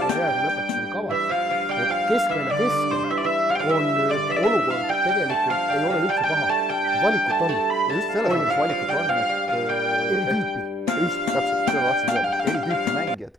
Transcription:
0.00 1.29 G2 medium
0.00 0.09 A3 medium
0.00 0.09 A5 medium
0.09 0.86 G3 medium
0.09 0.89 G5 medium
0.09 0.86 G5 medium
0.09 riq medium
0.49 riq soft
0.69 riq medium
1.11 1.31 E3 medium
1.11 1.31 E5 medium
1.11 1.32 E5 medium
1.29 6.08 G2 medium
1.29 1.49 F3 medium
1.29 1.49 F5 medium
1.29 1.71 F5 medium
1.49 1.69 F3 medium
1.49 1.87 F5 medium
1.69 1.89 G3 medium
1.69 1.91 G5 medium
1.89 2.31 F3 medium
1.89 2.52 F5 medium
1.89 2.31 F5 medium
2.29 2.49 E3 medium
2.29 2.51 E5 medium
2.50 2.69 D3 medium
2.50 3.06 D5 medium
2.50 2.91 D5 medium
2.70 2.90 D3 medium
2.90 3.09 C3 medium
2.90 3.10 C5 medium
3.05 3.11 F5 medium
3.09 3.23 E3 medium
3.09 3.23 E5 medium
3.09 3.18 E5 medium
3.18 3.26 D5 medium
3.24 3.51 E3 medium
3.24 3.52 E5 medium
3.24 3.51 E5 medium
3.49 3.58 F3 medium
3.49 3.59 F5 medium
3.49 3.55 F5 medium
3.55 3.60 G5 medium
3.59 3.70 F3 medium
3.59 3.64 F5 medium
3.59 3.71 F5 medium
3.69 4.09 E3 medium
3.69 4.11 E5 medium
4.09 4.29 D3 medium
4.09 4.29 D5 medium
4.09 4.31 D5 medium
4.29 4.42 E3 medium
4.29 4.42 E5 medium
4.29 4.37 E5 medium
4.36 4.44 D5 medium
4.43 4.91 E3 medium
4.43 4.80 E5 medium
4.43 4.70 E5 medium
4.70 4.90 F5 medium
4.83 4.91 A5 medium
4.89 5.08 G3 medium
4.89 5.29 G5 medium
4.89 5.30 G5 medium
5.09 5.30 G3 medium
5.29 5.50 A3 medium
5.29 5.50 A5 medium
5.48 5.70 F3 medium
5.48 5.70 F5 medium
5.48 5.90 F5 medium
5.69 5.90 G3 medium
5.69 5.90 G5 medium
5.88 6.09 F3 medium
5.88 6.11 F5 medium
5.88 6.10 F5 medium
6.09 10.87 G2 medium
6.09 6.22 G3 medium
6.09 6.22 G5 medium
6.09 6.17 G5 medium
6.17 6.23 A5 medium
6.23 6.50 G3 medium
6.23 6.51 G5 medium
6.23 6.50 G5 loud
6.49 6.70 A3 medium
6.49 6.70 A5 loud
6.49 6.71 A5 medium
6.70 7.10 G3 medium
6.70 6.84 G5 medium
6.70 7.10 G5 medium
6.84 7.09 A5 medium
6.84 6.90 B5 medium
7.09 7.31 G3 medium
7.09 7.30 G5 medium
7.09 7.31 G5 medium
7.29 7.48 A3 medium
7.29 7.69 A5 medium
7.29 7.70 A5 loud
7.49 7.88 A3 medium
7.70 7.90 B5 loud
7.89 8.25 A3 medium
7.89 8.08 A5 medium
7.89 8.30 A5 loud
8.09 8.28 F5 medium
8.25 8.30 F3 medium
8.25 8.50 E5 medium
8.30 8.50 E3 medium
8.30 8.50 E5 medium
8.49 8.68 F3 medium
8.49 8.91 F5 medium
8.49 8.90 F5 medium
8.69 8.88 F3 medium
8.88 9.08 G3 medium
8.88 9.09 G5 medium
8.88 9.09 G5 loud
9.09 9.27 F3 medium
9.09 9.49 F5 loud
9.09 9.46 F5 medium
9.29 9.47 G3 medium
9.48 9.69 F3 medium
9.48 9.69 F5 medium
9.48 9.70 F5 medium
9.69 10.45 G3 medium
9.69 10.48 G5 medium
10.87 13.14 G2 medium
10.87 11.66 F3 medium
10.87 11.44 F5 medium
10.87 11.68 F5 loud
10.87 riq medium
11.27 riq medium
11.47 11.66 F5 medium
11.67 11.87 G3 medium
11.67 11.77 G5 medium
11.67 12.08 G5 loud
11.67 riq medium
11.76 11.83 F5 medium
11.82 12.08 G5 medium
11.88 12.06 G3 medium
12.08 12.16 F5 medium
12.08 riq medium
12.16 12.24 G5 medium
12.24 12.32 F5 medium
12.32 12.39 G5 medium
12.39 12.47 F5 medium
12.47 12.55 G5 medium
12.47 riq medium
12.55 12.63 F5 medium
12.63 12.71 G5 medium
12.70 13.06 F3 medium
12.70 13.14 F5 medium
12.70 13.07 F5 loud
12.87 riq medium
13.07 13.14 F3 medium
13.07 13.14 F5 medium

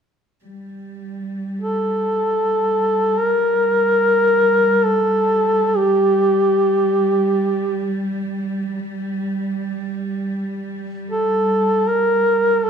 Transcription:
0.42 12.70 G3 soft
1.61 3.20 A4 medium
3.18 4.87 A#4 medium
4.86 5.79 A4 medium
5.77 8.05 G4 medium
11.10 11.89 A4 medium
11.88 12.65 A#4 medium
12.64 12.70 A4 medium

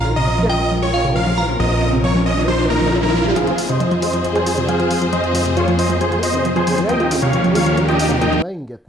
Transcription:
0.00 1.58 A#1 medium
0.00 3.32 C#4 medium
0.00 3.32 F4 medium
0.00 3.33 A#4 medium
0.00 0.41 A#5 medium
0.00 riser medium
0.05 0.15 F4 medium
0.16 0.26 C3 medium
0.16 0.39 D#5 medium
0.27 0.34 F3 medium
0.38 0.45 F3 medium
0.49 0.56 F4 medium
0.49 0.72 D#5 medium
0.49 0.91 G5 medium
0.60 0.64 F3 medium
0.71 0.81 F3 medium
0.82 0.86 F4 medium
0.82 1.05 C#5 medium
0.93 1.03 F4 medium
0.93 1.36 F5 medium
1.05 1.14 C3 medium
1.16 1.22 F3 medium
1.16 1.45 F5 medium
1.27 1.33 F3 loud
1.38 1.44 F3 medium
1.38 1.80 A#5 medium
1.49 1.52 F3 medium
1.60 3.34 A#1 medium
1.60 1.69 F3 medium
1.60 1.89 D#5 medium
1.71 1.74 F4 medium
1.82 1.91 F4 medium
1.93 2.02 C3 medium
2.04 2.10 F3 medium
2.04 2.19 C#5 medium
2.15 2.21 F3 loud
2.26 2.32 F4 medium
2.26 2.41 D#5 medium
2.37 2.41 F3 medium
2.48 2.57 F3 medium
2.48 2.63 C5 medium
2.59 2.63 F4 medium
2.70 2.79 A#3 medium
2.70 2.92 A#4 medium
2.81 2.87 F3 loud
2.92 2.98 F4 medium
3.03 3.07 F3 medium
3.03 3.25 A#4 loud
3.14 3.20 F3 medium
3.25 3.29 F3 medium
3.36 6.86 F2 medium
3.36 3.45 F3 medium
3.36 6.86 F3 medium
3.36 6.86 C4 medium
3.36 6.86 G#4 medium
3.36 3.58 G#4 medium
3.36 6.86 C5 medium
3.36 3.58 F5 medium
3.36 closed hi-hat soft
3.36 riser medium
3.47 3.51 F4 medium
3.47 closed hi-hat soft
3.58 3.68 F4 medium
3.58 open hi-hat loud
3.69 3.79 C3 medium
3.69 3.92 C5 medium
3.69 3.92 D#5 medium
3.69 closed hi-hat soft
3.80 3.87 F3 medium
3.80 closed hi-hat soft
3.91 3.98 F3 medium
3.91 closed hi-hat soft
4.02 4.09 F4 medium
4.02 4.25 C5 medium
4.02 4.25 D#5 medium
4.02 open hi-hat loud
4.13 4.17 F3 medium
4.13 closed hi-hat medium
4.24 4.34 F3 medium
4.24 closed hi-hat medium
4.35 4.39 F4 medium
4.35 4.58 G#4 medium
4.35 4.58 C5 loud
4.35 closed hi-hat soft
4.46 4.56 F4 medium
4.46 open hi-hat loud
4.58 4.67 C3 medium
4.58 closed hi-hat soft
4.69 4.75 F3 medium
4.69 4.98 G#4 medium
4.69 4.98 F5 medium
4.69 closed hi-hat medium
4.80 4.86 F3 medium
4.80 closed hi-hat soft
4.91 4.97 F3 medium
4.91 open hi-hat loud
5.02 5.05 F3 medium
5.02 closed hi-hat medium
5.13 5.22 F3 medium
5.13 5.42 C5 medium
5.13 5.42 D#5 medium
5.13 closed hi-hat medium
5.24 5.27 F4 medium
5.24 closed hi-hat soft
5.35 5.44 F4 medium
5.35 open hi-hat loud
5.46 5.55 C3 medium
5.46 closed hi-hat soft
5.57 5.63 F3 medium
5.57 5.72 F4 medium
5.57 5.72 C#5 medium
5.57 closed hi-hat soft
5.68 5.74 F3 loud
5.68 closed hi-hat soft
5.79 5.85 F4 medium
5.79 5.94 C5 medium
5.79 5.94 D#5 medium
5.79 open hi-hat loud
5.90 5.94 F3 medium
5.90 closed hi-hat soft
6.01 6.10 F3 medium
6.01 6.16 G#4 medium
6.01 6.16 C5 medium
6.01 closed hi-hat soft
6.12 6.16 F4 medium
6.12 closed hi-hat soft
6.23 6.32 F4 medium
6.23 6.45 C5 medium
6.23 6.45 D#5 medium
6.23 open hi-hat loud
6.34 6.43 C3 medium
6.34 closed hi-hat medium
6.45 6.51 F3 medium
6.45 closed hi-hat soft
6.56 6.62 F3 loud
6.56 6.78 G#4 medium
6.56 6.78 C5 medium
6.56 closed hi-hat soft
6.67 6.73 F3 medium
6.67 open hi-hat loud
6.78 6.82 F3 medium
6.78 closed hi-hat medium
6.89 8.42 D#2 medium
6.89 8.42 D#3 medium
6.89 6.98 F3 medium
6.89 8.42 A#3 medium
6.89 8.42 G4 medium
6.89 8.42 A#4 medium
6.89 7.11 D#5 medium
6.89 7.11 G5 loud
6.89 closed hi-hat soft
7.00 7.04 F4 medium
7.00 closed hi-hat soft
7.11 7.20 F4 medium
7.11 open hi-hat loud
7.22 7.31 C3 medium
7.22 7.45 C#5 medium
7.22 7.45 F5 loud
7.22 closed hi-hat soft
7.33 7.39 F3 medium
7.33 closed hi-hat soft
7.44 7.50 F3 medium
7.44 closed hi-hat soft
7.55 7.62 F4 medium
7.55 7.78 C#5 medium
7.55 7.78 F5 medium
7.55 open hi-hat loud
7.66 7.70 F3 medium
7.66 closed hi-hat soft
7.77 7.87 F3 medium
7.77 closed hi-hat soft
7.88 7.92 F4 medium
7.88 8.11 G4 medium
7.88 8.11 D#5 loud
7.88 closed hi-hat soft
7.99 8.09 F4 medium
7.99 open hi-hat loud
8.10 8.20 C3 medium
8.10 closed hi-hat soft
8.21 8.28 F3 medium
8.21 8.42 D#5 medium
8.21 8.42 G5 medium
8.21 closed hi-hat soft
8.33 8.39 F3 loud
8.33 closed hi-hat soft

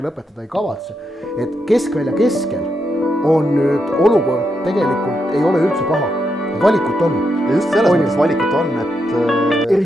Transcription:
0.56 9.64 G3 medium
0.56 9.64 B3 medium
0.56 4.11 D4 medium
0.56 4.11 E4 medium
0.56 2.33 A4 medium
0.56 1.19 D5 medium
1.23 1.44 B4 medium
2.12 2.34 C#5 medium
2.35 4.12 B4 medium
2.35 2.98 D5 loud
3.02 3.23 B4 medium
3.92 4.13 C#5 medium
4.14 9.64 D4 medium
4.14 5.91 F#4 medium
4.14 9.64 A4 medium
4.14 4.77 D5 medium
4.81 5.03 B4 medium
5.71 5.92 C#5 medium
5.93 9.48 E4 medium
5.93 6.57 D5 loud
6.61 7.24 B4 medium
7.73 8.36 D5 medium
8.40 8.61 B4 medium
9.29 9.50 C#5 medium
9.51 9.64 F#4 medium
9.51 9.64 D5 loud

